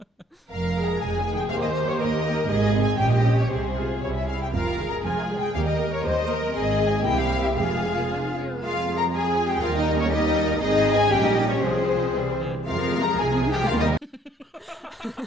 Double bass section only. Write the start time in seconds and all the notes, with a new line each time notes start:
0.51 F1
1.01 F1
1.51 D#2
2.00 D#2
2.49 G#1
2.99 A#1
3.51 C2
4.03 C2
4.54 F1
5.05 F1
5.54 D#2
6.04 D#2
6.55 G#1
7.06 C2
7.57 F1
8.62 F2
9.62 D#2
10.61 G#1
11.11 A#1
11.62 C2
12.14 C2
12.67 F2
13.18 C2
13.68 D#2